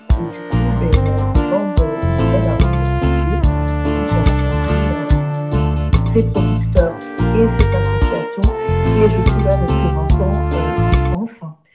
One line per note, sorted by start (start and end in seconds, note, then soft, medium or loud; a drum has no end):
0.09 0.30 A2 medium
0.09 1.33 F3 medium
0.09 1.33 D4 medium
0.09 1.33 A#4 medium
0.09 kick loud
0.09 closed hi-hat medium
0.09 cabasa medium
0.34 closed hi-hat medium
0.50 0.88 A#1 loud
0.50 0.72 A#2 medium
0.50 0.72 A#3 medium
0.50 0.69 D4 medium
0.50 0.72 D4 medium
0.50 0.69 F4 medium
0.50 0.72 F4 medium
0.50 0.69 A#4 loud
0.50 0.72 A#4 medium
0.50 closed hi-hat medium
0.50 cabasa medium
0.75 0.90 C3 medium
0.75 closed hi-hat soft
0.93 1.29 G1 loud
0.93 1.33 C4 loud
0.93 kick loud
0.93 cross-stick loud
0.93 closed hi-hat loud
0.93 cabasa medium
1.17 1.32 D3 medium
1.17 1.25 F4 soft
1.17 1.25 A#4 soft
1.17 closed hi-hat soft
1.17 cabasa medium
1.34 1.55 D3 medium
1.34 1.55 A#3 medium
1.34 1.52 D4 loud
1.34 1.80 D4 loud
1.34 1.56 D4 loud
1.34 1.52 F4 loud
1.34 1.56 F4 loud
1.34 1.52 A#4 loud
1.34 1.56 A#4 medium
1.34 kick loud
1.34 closed hi-hat medium
1.34 cabasa medium
1.59 closed hi-hat soft
1.76 1.97 C3 medium
1.76 2.99 F3 medium
1.76 2.99 C4 medium
1.76 2.63 E4 loud
1.76 2.99 A4 loud
1.76 kick loud
1.76 closed hi-hat medium
1.76 cabasa medium
2.01 2.17 F1 medium
2.01 closed hi-hat medium
2.18 2.55 A1 loud
2.18 2.39 D3 medium
2.18 2.39 A3 medium
2.18 2.35 C4 loud
2.18 2.39 C4 medium
2.18 2.35 F4 medium
2.18 2.39 F4 medium
2.18 2.36 A4 loud
2.18 2.39 A4 medium
2.18 closed hi-hat medium
2.18 cabasa medium
2.43 cabasa medium
2.59 2.96 C2 loud
2.59 2.80 F3 medium
2.59 3.46 F4 loud
2.59 kick loud
2.59 cross-stick loud
2.59 closed hi-hat loud
2.85 closed hi-hat medium
2.85 cabasa medium
3.01 3.39 C#2 medium
3.01 3.22 C3 medium
3.01 3.22 A3 medium
3.01 3.19 C4 loud
3.01 3.22 C4 medium
3.01 3.19 F4 medium
3.01 3.22 F4 medium
3.01 3.19 A4 loud
3.01 3.22 A4 loud
3.01 closed hi-hat medium
3.01 cabasa medium
3.43 4.01 D2 loud
3.43 3.64 A2 medium
3.43 6.31 F3 medium
3.43 6.35 D4 loud
3.43 6.32 D4 medium
3.43 6.32 A4 loud
3.43 kick loud
3.43 closed hi-hat medium
3.43 cabasa medium
3.68 closed hi-hat medium
3.85 4.05 A2 medium
3.85 4.06 A3 medium
3.85 4.02 D4 medium
3.85 4.06 D4 medium
3.85 4.02 F4 medium
3.85 4.06 F4 medium
3.85 4.03 A4 loud
3.85 4.06 A4 medium
3.85 closed hi-hat medium
3.85 cabasa medium
4.08 4.25 A1 medium
4.08 4.23 C3 medium
4.08 closed hi-hat soft
4.26 4.48 C2 medium
4.26 kick loud
4.26 cross-stick loud
4.26 closed hi-hat loud
4.26 cabasa medium
4.50 4.67 D2 medium
4.50 4.65 D3 medium
4.50 4.58 F4 soft
4.50 4.59 A4 soft
4.50 closed hi-hat medium
4.50 cabasa medium
4.67 4.90 D2 medium
4.67 4.88 F3 medium
4.67 4.89 A3 medium
4.67 4.85 D4 loud
4.67 4.89 D4 loud
4.67 4.86 F4 medium
4.67 4.89 F4 loud
4.67 4.86 A4 loud
4.67 4.89 A4 loud
4.67 closed hi-hat medium
4.67 cabasa medium
4.92 closed hi-hat soft
5.09 5.30 C3 medium
5.09 5.55 D3 loud
5.09 kick loud
5.09 closed hi-hat medium
5.09 cabasa medium
5.34 closed hi-hat medium
5.51 5.89 D2 medium
5.51 5.72 D3 medium
5.51 5.72 A3 medium
5.51 5.69 D4 loud
5.51 5.72 D4 medium
5.51 5.69 F4 medium
5.51 5.73 F4 medium
5.51 5.69 A4 loud
5.51 5.73 A4 loud
5.51 closed hi-hat medium
5.51 cabasa medium
5.76 5.88 A3 medium
5.76 5.88 D4 medium
5.76 5.88 F4 medium
5.76 5.87 A4 medium
5.76 cabasa medium
5.93 6.30 A1 loud
5.93 6.14 C3 medium
5.93 kick loud
5.93 cross-stick loud
5.93 closed hi-hat medium
6.18 closed hi-hat medium
6.18 cabasa medium
6.34 6.72 A1 medium
6.34 6.55 D3 medium
6.34 6.55 A3 loud
6.34 6.52 D4 loud
6.34 6.55 D4 medium
6.34 6.52 F4 medium
6.34 6.56 F4 medium
6.34 6.52 A4 loud
6.34 6.56 A4 loud
6.34 open hi-hat medium
6.34 cabasa medium
6.59 closed hi-hat soft
6.76 6.97 A2 medium
6.76 8.00 D3 medium
6.76 8.00 A#3 medium
6.76 8.00 G4 medium
6.76 kick loud
6.76 closed hi-hat medium
6.76 cabasa medium
7.01 closed hi-hat medium
7.18 7.55 A#1 loud
7.18 7.39 A#2 medium
7.18 7.39 A#3 medium
7.18 7.35 D4 medium
7.18 7.39 D4 medium
7.18 7.35 F4 medium
7.18 7.39 F4 medium
7.18 7.36 A#4 loud
7.18 7.39 A#4 medium
7.18 8.41 A#4 loud
7.18 closed hi-hat medium
7.18 cabasa medium
7.42 7.57 C3 medium
7.59 7.96 G1 loud
7.59 kick loud
7.59 cross-stick loud
7.59 closed hi-hat loud
7.59 cabasa medium
7.84 7.99 D3 medium
7.84 7.92 F4 soft
7.84 7.92 A#4 soft
7.84 closed hi-hat medium
7.84 cabasa medium
8.01 8.22 D3 medium
8.01 8.22 A#3 medium
8.01 8.18 D4 loud
8.01 8.22 D4 medium
8.01 8.19 F4 medium
8.01 8.23 F4 loud
8.01 8.19 A#4 loud
8.01 8.23 A#4 medium
8.01 kick loud
8.01 closed hi-hat medium
8.01 cabasa medium
8.42 8.64 C3 medium
8.42 9.66 C3 medium
8.42 9.66 A3 medium
8.42 9.66 F4 loud
8.42 9.31 A4 loud
8.42 kick loud
8.42 closed hi-hat loud
8.42 cabasa medium
8.68 8.83 F1 loud
8.68 closed hi-hat medium
8.84 9.22 A1 medium
8.84 9.05 D3 medium
8.84 9.05 A3 medium
8.84 9.02 C4 loud
8.84 9.05 C4 medium
8.84 9.02 F4 loud
8.84 9.06 F4 medium
8.84 9.03 A4 loud
8.84 9.06 A4 loud
8.84 closed hi-hat medium
8.84 cabasa medium
9.09 9.22 A3 medium
9.09 9.21 C4 medium
9.09 9.21 F4 medium
9.09 9.21 A4 medium
9.09 closed hi-hat soft
9.09 cabasa medium
9.26 9.63 C2 loud
9.26 9.47 F3 medium
9.26 10.11 G4 loud
9.26 kick loud
9.26 cross-stick loud
9.26 closed hi-hat loud
9.51 closed hi-hat medium
9.51 cabasa medium
9.68 10.05 C#2 medium
9.68 9.89 C3 medium
9.68 9.89 A3 medium
9.68 9.85 C4 loud
9.68 9.89 C4 medium
9.68 9.85 F4 medium
9.68 9.89 F4 loud
9.68 9.86 A4 loud
9.68 9.89 A4 medium
9.68 closed hi-hat medium
9.68 cabasa medium
10.09 10.67 D2 loud
10.09 10.31 A2 medium
10.09 11.15 D4 medium
10.09 11.15 F4 medium
10.09 11.15 F4 loud
10.09 11.15 A4 loud
10.09 kick loud
10.09 closed hi-hat medium
10.09 cabasa medium
10.34 closed hi-hat medium
10.51 10.72 C3 medium
10.51 10.72 A3 medium
10.51 10.68 D4 loud
10.51 10.72 D4 medium
10.51 10.69 F4 medium
10.51 10.72 F4 loud
10.51 10.69 A4 loud
10.51 10.73 A4 medium
10.51 closed hi-hat medium
10.51 cabasa soft
10.76 10.92 A1 medium
10.76 10.91 D3 medium
10.76 closed hi-hat soft
10.92 11.14 C2 medium
10.92 kick loud
10.92 cross-stick loud
10.92 closed hi-hat loud
10.92 cabasa medium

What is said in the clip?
et du coup ben, euh, ils vendent, euh, ils les aident à vendre leur café. Et donc j'ai rencontré ces producteurs et cette association et je suis leur représentant en France.